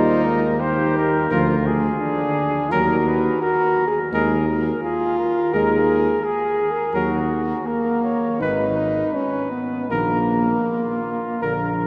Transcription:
Already playing: D#2 G3 D#4 A#4 C5
0.24 G#3 A#4
0.59 A#3 G4 C5
0.96 A#4
1.30 D2 F3 F4 A#4
1.67 G#4
2.01 D4
2.71 D#2 F#3 F#4 A#4
3.07 B4
3.41 F#4 A#4
3.88 G#4
4.13 D#2 G#3 G#4 A#4
4.48 A#4
4.82 F4 G#4
5.19 A#4
5.53 D#2 G#3 G#4 A#4
6.24 G#4
6.71 A#4
6.94 D#2 F#3 F#4 A#4
7.65 A#3 A#4
8.03 C#5
8.41 G#1 D#3 D#4 B4
8.78 A#4
9.15 C#4 B4
9.52 B3
9.89 A#1 D#3 A#3 A#4
10.68 F4
11.42 A#1 D3 A#4

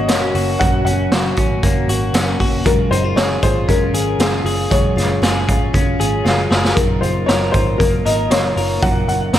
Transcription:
Already playing: F#2 A#3 F#4
0.08 F#1 F#3 A#3 C#4 F#4 C#5, snare, closed hi-hat
0.35 F#1 A#3 C#4 F#4, open hi-hat
0.59 F#1 F#2 F#3 A#3 C#4 F#4 F#5, kick, closed hi-hat
0.85 F#1 A#3 C#4 F#4 F#5, closed hi-hat
1.11 F#1 F#3 A#3 C#4 F#4, snare, closed hi-hat
1.37 G#1 A#3 C#4 F#4, kick, closed hi-hat
1.63 F#1 F#3 A#3 C#4 F#4, kick, closed hi-hat
1.88 G#1 A#3 C#4 F#4, closed hi-hat
2.13 F#1 F#3 A#3 C#4 F#4, snare, closed hi-hat
2.39 F#1 A#3 C#4 F#4, kick, open hi-hat
2.64 F#1 F#2 F#3 G#3 C#4 F4 A#4, kick, closed hi-hat
2.91 F#1 G#3 C#4 D#4 F4 C5, closed hi-hat
3.04 F4
3.16 F#1 F#3 G#3 C#4 F4 G#4 C#5, snare, closed hi-hat
3.42 G#1 G#3 C#4 F4 C5, kick, closed hi-hat
3.68 F#1 F#3 G#3 C#4 F4 A#4, kick, closed hi-hat
3.93 G#1 G#3 C#4 F4 G#4, closed hi-hat
4.19 F#1 F#3 G#3 C#4 F4 G#4, snare, closed hi-hat
4.44 F#1 G#3 C#4 F4 G#4, open hi-hat
4.70 F#1 F#2 F#3 G#3 C#4 F4 C#5, kick, closed hi-hat
4.96 F#1 G#3 C#4 F4, snare, closed hi-hat
5.22 F#1 F#3 G#3 C#4 F4 G#4, snare, closed hi-hat
5.47 G#1 G#3 C#4 F4, kick, closed hi-hat
5.73 F#1 F#3 G#3 C#4 F4, kick, closed hi-hat
5.99 G#1 G#3 C#4 F4 G#4, closed hi-hat
6.25 F#1 F#3 G#3 C#4 F4, snare
6.51 F#1 G#3 C#4 F4 G#4, snare
6.65 snare
6.75 F#1 F#2 F#3 A#3 D#4 F4 A#4, kick, closed hi-hat
7.01 F#1 D#4 F4 C5, closed hi-hat
7.05 A#3
7.26 F#1 F#3 A#3 A#4 C#5, snare, closed hi-hat
7.30 D#4 F4
7.52 G#1 D#4 F4 C5, kick, closed hi-hat
7.57 A#3
7.78 F#1 F#3 A#3 D#4 A#4, kick, closed hi-hat
7.82 F4
8.05 G#1 A#3 D#4 F4 A#4 D#5, closed hi-hat
8.30 F#1 F#3 A#3 D#4 F4 C#5, snare, closed hi-hat
8.57 F#1 A#3 D#4 F4 A#4, open hi-hat
8.82 F#1 F#2 F#3 A#3 D#4 F4 F#5, kick, closed hi-hat
9.08 F#1 A#3 D#4 F4 F#5, closed hi-hat
9.33 F#1 F#3 A#3 D#4 F4 A#4, snare, closed hi-hat

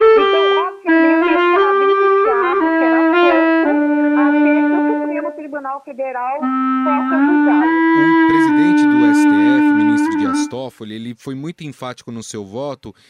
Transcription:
0.00 A4
0.17 G4
0.87 E4
1.22 F4
1.28 E4
1.35 F4
1.56 G4
1.64 G4
1.72 G4
1.79 G4
1.86 G4
1.93 G4
2.01 G4
2.10 G4
2.25 A4
2.33 G4
2.43 F4
2.53 G4
2.61 E4
3.13 F4
3.30 E4
3.65 D4
3.72 D4
3.79 D4
3.87 D4
3.94 D4
4.01 D4
4.09 D4
4.17 D4
4.24 D4
4.31 D4
4.39 D4
4.46 D4
4.54 D4
4.61 D4
4.68 D4
4.76 D4
4.83 D4
4.91 D4
4.99 D4
5.06 D4
5.14 D4
5.21 D4
6.42 C4
7.11 D4
7.61 E4
8.49 D4
10.06 E4
10.15 D4
10.25 C4
10.33 D4

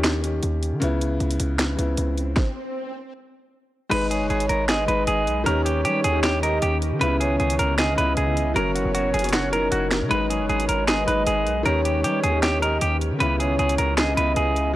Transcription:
Already playing: D#2 D#3 C#4 G4
0.04 finger snap, snare, closed hi-hat
0.21 D#3 C#4 G4, closed hi-hat
0.43 D#2, closed hi-hat
0.63 closed hi-hat
0.73 D#3
0.80 C#2 C#3 B3 E4, closed hi-hat, swell
1.01 closed hi-hat
1.20 C#2, closed hi-hat
1.31 closed hi-hat
1.40 C#2, closed hi-hat
1.59 finger snap, snare, closed hi-hat
1.76 C#2 C#3 B3 E4, closed hi-hat
1.97 C#2, closed hi-hat
2.18 closed hi-hat
2.36 kick, snare
3.89 G#1 G#3 D#4 B4, closed hi-hat, crash
4.11 G#4 C#5, closed hi-hat
4.21 F#1
4.30 G#1 G#4, closed hi-hat
4.40 closed hi-hat
4.49 G#1 A#4, closed hi-hat
4.69 G#4 D#5, finger snap, snare, closed hi-hat
4.86 G#1 G#3 D#4 B4, closed hi-hat
5.07 G#1 G#4, closed hi-hat
5.27 B1, closed hi-hat
5.44 D#2 D#3 C#4 G4 A#4 C#5, closed hi-hat
5.65 G4, closed hi-hat
5.85 G3 G4, closed hi-hat
6.04 D#2 G#4, closed hi-hat
6.13 D#3 C#4 G4
6.23 G4, finger snap, snare, closed hi-hat
6.41 D#3 C#4 G4 A#4 D#5, closed hi-hat
6.62 D#2 G4, closed hi-hat
6.82 closed hi-hat
6.92 D#3
6.99 C#2 C#3 B3 E4 B4, closed hi-hat
7.20 G#4 C#5, closed hi-hat
7.40 C#2 G#4, closed hi-hat
7.50 closed hi-hat
7.59 C#2 A#4, closed hi-hat
7.78 G#4 D#5, finger snap, snare, closed hi-hat
7.95 C#2 C#3 B3 E4 B4, closed hi-hat
8.17 C#2 G#4, closed hi-hat
8.37 closed hi-hat
8.54 F#1 F#3 C#4 A#4 C#5, closed hi-hat
8.75 F#4, closed hi-hat
8.85 F#1
8.95 F#4, closed hi-hat
9.14 F#1 G#4, closed hi-hat
9.19 F#3, closed hi-hat
9.24 C#4 C#5, closed hi-hat
9.29 closed hi-hat
9.33 F#4, finger snap, snare, closed hi-hat
9.51 F#3 C#4 D#4 A#4, closed hi-hat
9.72 F#1 F#4, closed hi-hat
9.91 finger snap, snare, closed hi-hat
10.02 C#3
10.09 G#1 G#3 D#4 B4, closed hi-hat
10.30 G#4 C#5, closed hi-hat
10.40 F#1
10.49 G#1 G#4, closed hi-hat
10.60 closed hi-hat
10.69 G#1 A#4, closed hi-hat
10.88 G#4 D#5, finger snap, snare, closed hi-hat
11.06 G#1 G#3 D#4 B4, closed hi-hat
11.27 G#1 G#4, closed hi-hat
11.46 B1, closed hi-hat
11.63 D#2 D#3 C#4 G4 A#4 C#5, closed hi-hat
11.85 G4, closed hi-hat
12.04 G3 G4, closed hi-hat
12.24 D#2 G#4, closed hi-hat
12.32 D#3 C#4 G4
12.43 G4, finger snap, snare, closed hi-hat
12.60 D#3 C#4 G4 A#4 D#5, closed hi-hat
12.81 D#2 G4, closed hi-hat
13.01 closed hi-hat
13.11 D#3
13.19 C#2 C#3 B3 E4 B4, closed hi-hat
13.40 G#4 C#5, closed hi-hat
13.59 C#2 G#4, closed hi-hat
13.69 closed hi-hat
13.78 C#2 A#4, closed hi-hat
13.98 G#4 D#5, finger snap, snare, closed hi-hat
14.15 C#2 C#3 B3 E4 B4, closed hi-hat
14.36 C#2 G#4, closed hi-hat
14.56 closed hi-hat

